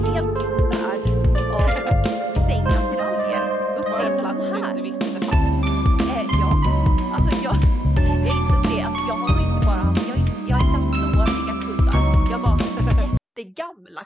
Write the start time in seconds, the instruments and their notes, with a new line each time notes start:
Already playing: fingered electric bass G1, tine electric piano A3 A#3 F4 G#4
0.03 tine electric piano A4, closed hi-hat
0.36 tine electric piano C5
0.40 closed hi-hat
0.59 kick
0.72 snare, closed hi-hat
1.05 fingered electric bass A#1, closed hi-hat
1.25 kick
1.35 tine electric piano D5, closed hi-hat
1.59 kick
1.68 tine electric piano F5, muted fingered electric bass stroke, closed hi-hat
1.91 fingered electric bass G1, kick
2.04 snare, closed hi-hat
2.35 fingered electric bass F1, tine electric piano G3 G#3 D#4, kick, closed hi-hat
2.66 tine electric piano C5, kick
2.71 snare
2.99 tine electric piano D#5
3.19 tine electric piano D5
3.33 tine electric piano C5
3.86 tine electric piano D#5
4.00 tine electric piano G3 B3 C#4 C#5
5.01 snare
5.22 snare
5.31 fingered electric bass D2, tine electric piano G3 C4 E4 A5, kick, ride
5.63 tine electric piano D6
5.67 ride
5.86 kick
5.99 snare, ride
6.29 fingered electric bass D2, tine electric piano C6
6.33 ride
6.51 fingered electric bass D3, kick
6.63 fingered electric bass C#2, tine electric piano F#3 B3 D#4 B5, ride
6.86 kick
6.98 ride
7.18 fingered electric bass B1, kick
7.31 snare, ride
7.52 fingered electric bass C#2
7.62 kick, ride
7.85 fingered electric bass C#2
7.96 fingered electric bass E1, tine electric piano F#3 A3 D4 A5, kick, ride
8.30 tine electric piano D6, ride
8.49 kick
8.63 snare, ride
8.95 tine electric piano C#6, ride
9.27 fingered electric bass F1, tine electric piano G3 A#3 D#4 D#6, kick, ride
9.62 kick, ride
9.83 fingered electric bass F2
9.95 muted fingered electric bass stroke, snare, ride
10.17 fingered electric bass F1
10.27 ride
10.49 fingered electric bass C2
10.54 tine electric piano B5
10.59 fingered electric bass D2, tine electric piano G3 C4 E4 C6, kick, ride
10.93 tine electric piano E6, ride
11.13 kick
11.26 tine electric piano D6, snare, ride
11.61 ride
11.79 kick
11.92 fingered electric bass C#2, tine electric piano F#3 B3 D#4 C#6, ride
12.14 kick
12.26 ride
12.46 fingered electric bass D#2, kick
12.59 muted fingered electric bass stroke, snare, ride
12.80 fingered electric bass B1
12.90 kick, ride
13.13 fingered electric bass A#1